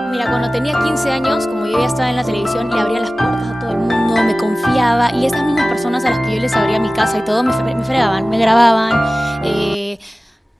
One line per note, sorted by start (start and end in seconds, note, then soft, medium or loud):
0.00 0.25 G3 medium
0.00 0.25 C4 medium
0.00 0.25 G4 medium
0.00 0.24 G5 medium
0.00 0.25 E6 medium
0.00 0.28 G6 loud
0.26 0.75 C2 medium
0.26 0.72 A5 medium
0.26 0.72 F6 medium
0.26 0.75 A6 medium
0.73 1.23 A3 medium
0.73 1.22 D4 medium
0.73 1.23 F4 medium
0.73 1.22 F5 medium
0.73 1.22 D6 medium
0.73 1.25 F6 loud
1.24 1.72 A3 medium
1.24 1.72 D4 medium
1.24 1.72 F4 medium
1.24 1.72 E5 medium
1.24 1.75 E6 loud
1.74 2.22 C2 medium
1.74 2.19 D5 medium
1.74 2.20 A5 medium
1.74 2.23 D6 medium
2.23 2.68 A3 medium
2.23 2.68 D4 medium
2.23 2.68 F4 medium
2.45 2.70 E5 medium
2.45 2.71 E6 medium
2.71 3.17 A3 medium
2.71 3.17 D4 medium
2.71 3.17 F4 medium
2.71 3.17 F5 medium
2.71 3.17 D6 medium
2.71 3.20 F6 medium
3.18 3.67 B1 medium
3.18 3.88 G5 medium
3.18 3.88 D6 medium
3.18 3.92 G6 loud
3.69 4.14 F3 medium
3.69 4.14 D4 medium
3.69 4.14 G4 medium
3.90 4.15 A5 medium
3.90 4.16 A6 loud
4.16 4.62 F3 medium
4.16 4.62 D4 medium
4.16 4.62 G4 medium
4.16 4.62 B5 medium
4.16 4.62 G6 medium
4.16 4.64 B6 loud
4.63 5.11 B1 medium
4.63 5.31 G5 medium
4.63 5.31 D6 medium
4.63 5.35 G6 medium
5.11 5.56 F3 medium
5.11 5.56 D4 medium
5.11 5.56 G4 medium
5.33 5.58 A5 medium
5.33 5.59 A6 loud
5.57 6.03 F3 medium
5.57 6.03 D4 medium
5.57 6.03 G4 medium
5.57 6.03 B5 medium
5.57 6.04 G6 medium
5.57 6.06 B6 loud
6.06 6.53 C2 medium
6.06 6.50 C6 medium
6.06 6.50 G6 medium
6.06 6.53 C7 loud
6.53 6.99 E3 medium
6.53 6.99 E4 medium
6.53 6.99 G4 medium
6.53 6.98 A5 medium
6.53 6.99 E6 medium
6.53 7.01 A6 loud
7.00 7.45 E3 medium
7.00 7.45 E4 medium
7.00 7.45 G4 medium
7.00 7.45 G5 medium
7.00 7.44 E6 medium
7.00 7.48 G6 loud
7.46 7.94 C2 medium
7.46 7.92 E5 medium
7.46 7.92 C6 medium
7.46 7.94 E6 medium
7.96 8.41 E3 medium
7.96 8.42 E4 medium
7.96 8.42 G4 medium
8.45 8.89 E3 medium
8.45 8.90 E4 medium
8.45 8.90 G4 medium
8.91 9.39 D2 medium
8.91 9.75 F5 medium
8.91 9.75 D6 medium
8.91 9.75 F6 loud
9.40 9.75 F3 medium
9.40 9.75 D4 medium
9.40 9.75 G4 medium